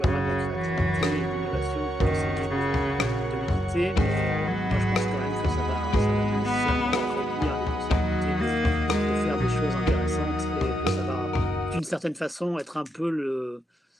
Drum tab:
SD |----r-------r---|----r-------r---|----r-------r---|
FT |o--o----o--o--o-|o--o--o-o--o--oo|o--o----o--o--o-|
BD |o-------o-------|o-------o-------|o-------o-------|